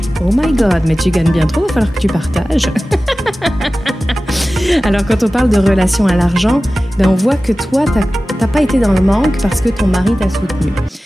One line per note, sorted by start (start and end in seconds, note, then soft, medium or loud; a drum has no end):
0.00 0.45 G#1 loud
0.00 shaker medium
0.04 high conga medium
0.16 0.25 F4 medium
0.16 0.24 A#4 medium
0.16 kick loud
0.16 shaker medium
0.31 shaker medium
0.43 0.65 F1 medium
0.43 0.59 F3 medium
0.43 0.59 G#3 medium
0.43 0.59 C4 medium
0.43 0.59 F4 medium
0.43 0.53 F4 medium
0.43 0.52 G#4 medium
0.43 cross-stick medium
0.43 high conga medium
0.43 shaker medium
0.58 shaker loud
0.71 0.92 G#1 medium
0.71 0.80 F4 medium
0.71 0.79 A#4 medium
0.71 kick loud
0.71 cross-stick loud
0.71 low conga medium
0.71 shaker medium
0.86 shaker soft
0.98 1.20 A#1 medium
0.98 1.07 G#4 medium
0.98 1.07 C5 medium
0.98 high conga medium
0.98 low conga medium
0.98 shaker medium
1.14 1.21 F4 medium
1.14 1.20 G#4 medium
1.14 shaker medium
1.26 1.59 C2 loud
1.26 1.41 D#3 medium
1.26 1.41 G3 medium
1.26 1.42 C4 medium
1.26 1.42 D4 loud
1.26 kick loud
1.26 low conga medium
1.26 shaker medium
1.41 1.49 G#4 medium
1.41 1.48 C5 medium
1.41 high conga medium
1.41 shaker soft
1.54 1.63 A#4 medium
1.54 1.62 D5 medium
1.54 shaker medium
1.68 2.12 C2 medium
1.68 1.81 D#3 medium
1.68 1.81 G3 medium
1.68 1.82 C4 medium
1.68 1.82 D4 medium
1.68 cross-stick loud
1.68 high conga medium
1.68 shaker medium
1.81 kick loud
1.81 shaker medium
1.96 2.04 G#4 medium
1.96 2.03 C5 medium
1.96 high conga medium
1.96 shaker soft
2.08 2.24 D#3 medium
2.08 2.24 G3 medium
2.08 2.24 C4 medium
2.08 2.24 D4 medium
2.08 2.18 C5 medium
2.08 2.17 D#5 medium
2.08 cross-stick loud
2.08 high conga medium
2.08 shaker medium
2.23 2.33 D2 medium
2.23 high conga medium
2.23 shaker medium
2.36 2.70 C2 loud
2.36 2.45 G4 medium
2.36 2.44 D5 medium
2.36 kick loud
2.36 shaker medium
2.52 shaker medium
2.64 2.79 D#3 medium
2.64 2.79 G3 medium
2.64 2.79 C4 medium
2.64 2.79 D4 medium
2.64 2.72 G#4 medium
2.64 2.72 C5 medium
2.64 cross-stick loud
2.64 high conga medium
2.64 shaker medium
2.79 shaker loud
2.91 kick loud
2.91 low conga medium
2.91 shaker medium
3.06 shaker soft
3.18 3.27 G#4 medium
3.18 3.27 C5 medium
3.18 high conga medium
3.18 low conga medium
3.18 shaker medium
3.34 shaker medium
3.46 3.80 G#1 loud
3.46 3.61 D#3 medium
3.46 3.62 G#3 medium
3.46 3.62 C4 medium
3.46 3.62 D#4 loud
3.46 kick loud
3.46 low conga medium
3.46 shaker medium
3.61 3.69 F4 medium
3.61 3.68 G#4 medium
3.61 high conga medium
3.61 shaker soft
3.74 3.82 G4 medium
3.74 3.82 A#4 medium
3.74 shaker medium
3.88 4.01 D#3 medium
3.88 4.01 G#3 medium
3.88 4.01 C4 medium
3.88 4.02 D#4 medium
3.88 cross-stick loud
3.88 high conga medium
3.88 shaker medium
4.01 kick loud
4.01 shaker medium
4.16 4.24 F4 medium
4.16 4.23 G#4 medium
4.16 high conga medium
4.16 shaker soft
4.28 4.72 C2 medium
4.28 4.44 D#3 medium
4.28 4.44 G#3 medium
4.28 4.44 C4 medium
4.28 4.44 D#4 medium
4.28 4.38 G#4 medium
4.28 4.37 C5 medium
4.28 cross-stick loud
4.28 high conga medium
4.28 shaker medium
4.43 high conga medium
4.43 shaker medium
4.56 4.65 D#4 medium
4.56 4.64 A#4 medium
4.56 kick loud
4.56 shaker medium
4.72 shaker medium
4.83 5.05 G#1 medium
4.83 4.99 D#3 medium
4.83 4.99 G#3 medium
4.83 4.99 C4 medium
4.83 4.99 D#4 medium
4.83 4.92 F4 medium
4.83 4.92 G#4 medium
4.83 cross-stick medium
4.83 high conga medium
4.83 shaker medium
4.99 shaker loud
5.11 5.33 A#1 loud
5.11 5.20 D#4 medium
5.11 5.19 A#4 medium
5.11 kick loud
5.11 cross-stick loud
5.11 low conga medium
5.11 shaker medium
5.26 shaker soft
5.38 5.60 C2 medium
5.38 5.48 G#4 medium
5.38 5.47 C5 medium
5.38 high conga medium
5.38 low conga medium
5.38 shaker medium
5.54 5.61 F4 medium
5.54 5.61 G#4 medium
5.54 shaker medium
5.66 6.00 A#1 loud
5.66 5.82 D#3 medium
5.66 5.82 F3 medium
5.66 5.82 A#3 medium
5.66 5.82 D#4 loud
5.66 kick loud
5.66 low conga medium
5.66 shaker medium
5.81 5.89 G4 medium
5.81 5.88 A#4 medium
5.81 high conga medium
5.81 shaker soft
5.93 6.02 G4 medium
5.93 6.02 A#4 medium
5.93 shaker medium
6.09 6.52 A#1 medium
6.09 6.22 D#3 medium
6.09 6.22 F3 medium
6.09 6.22 A#3 medium
6.09 6.22 D#4 medium
6.09 cross-stick loud
6.09 high conga medium
6.09 shaker medium
6.21 kick loud
6.21 shaker medium
6.36 6.44 G#4 medium
6.36 6.43 C5 medium
6.36 high conga medium
6.36 shaker soft
6.49 6.64 D#3 medium
6.49 6.64 F3 medium
6.49 6.64 A#3 medium
6.49 6.64 D#4 medium
6.49 6.58 G4 medium
6.49 6.57 A#4 medium
6.49 high conga medium
6.49 shaker medium
6.64 6.74 C2 medium
6.64 high conga medium
6.64 shaker medium
6.76 7.10 A#1 loud
6.76 6.85 F4 medium
6.76 6.85 A#4 medium
6.76 kick loud
6.76 shaker medium
6.92 shaker medium
7.04 7.19 D#3 medium
7.04 7.19 F3 medium
7.04 7.20 A#3 medium
7.04 7.20 D#4 medium
7.04 7.13 G#4 medium
7.04 7.12 C5 medium
7.04 cross-stick medium
7.04 high conga medium
7.04 shaker soft
7.19 shaker loud
7.31 kick loud
7.31 cross-stick loud
7.31 low conga medium
7.31 shaker medium
7.46 shaker soft
7.59 7.68 G4 medium
7.59 7.67 A#4 medium
7.59 high conga medium
7.59 low conga medium
7.59 shaker medium
7.74 shaker medium
7.87 8.20 F1 loud
7.87 8.02 F3 medium
7.87 10.05 F3 medium
7.87 8.02 G#3 medium
7.87 8.02 C4 medium
7.87 10.89 C4 medium
7.87 8.02 F4 loud
7.87 10.05 G#4 medium
7.87 kick loud
7.87 low conga medium
7.87 shaker medium
8.02 8.09 F4 medium
8.02 8.08 G#4 medium
8.02 high conga medium
8.02 shaker soft
8.14 8.23 G4 medium
8.14 8.22 A#4 medium
8.14 shaker medium
8.29 8.42 F3 medium
8.29 8.42 G#3 medium
8.29 8.42 C4 medium
8.29 8.42 F4 medium
8.29 cross-stick loud
8.29 high conga medium
8.29 shaker medium
8.41 kick loud
8.41 shaker medium
8.57 8.64 F4 medium
8.57 8.64 G#4 medium
8.57 high conga medium
8.57 shaker soft
8.69 9.26 G#1 medium
8.69 8.84 F3 medium
8.69 8.85 G#3 medium
8.69 8.85 C4 medium
8.69 8.85 F4 medium
8.69 8.78 G#4 medium
8.69 8.77 C5 medium
8.69 cross-stick medium
8.69 high conga medium
8.69 shaker medium
8.84 high conga medium
8.84 shaker medium
8.97 9.05 F4 medium
8.97 9.05 A#4 medium
8.97 kick loud
8.97 shaker medium
9.12 shaker medium
9.24 9.46 F1 medium
9.24 9.40 F3 medium
9.24 9.40 G#3 medium
9.24 9.40 C4 medium
9.24 9.40 F4 medium
9.24 9.33 F4 medium
9.24 9.32 G#4 medium
9.24 cross-stick medium
9.24 high conga medium
9.24 shaker medium
9.39 shaker loud
9.52 9.73 G#1 medium
9.52 9.60 F4 medium
9.52 9.60 A#4 medium
9.52 kick loud
9.52 cross-stick medium
9.52 low conga medium
9.52 shaker medium
9.67 shaker soft
9.79 10.01 A#1 medium
9.79 9.88 G#4 medium
9.79 9.87 C5 medium
9.79 high conga medium
9.79 low conga medium
9.79 shaker medium
9.94 10.02 F4 medium
9.94 10.01 G#4 medium
9.94 shaker medium
10.07 10.40 C2 loud
10.07 10.22 D#3 medium
10.07 10.89 D#3 medium
10.07 10.22 G3 medium
10.07 10.22 C4 medium
10.07 10.89 D4 medium
10.07 10.22 D4 loud
10.07 kick loud
10.07 low conga medium
10.07 shaker medium
10.22 10.29 G#4 medium
10.22 10.29 C5 medium
10.22 high conga medium
10.22 shaker soft
10.34 10.43 A#4 medium
10.34 10.43 D5 medium
10.34 shaker medium
10.49 10.89 C2 medium
10.49 10.62 D#3 medium
10.49 10.62 G3 medium
10.49 10.62 C4 medium
10.49 10.62 D4 medium
10.49 cross-stick loud
10.49 high conga medium
10.49 shaker medium
10.62 kick loud
10.62 shaker medium
10.77 10.84 G#4 medium
10.77 10.84 C5 medium
10.77 mid tom medium
10.77 high conga medium
10.77 shaker soft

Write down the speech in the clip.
Oh my God, mais tu gagnes bien trop, il va falloir que tu partages. Alors quand on parle de relation à l'argent, ben on voit que toi, t'as pas été dans le manque parce que ton mari t'a soutenu.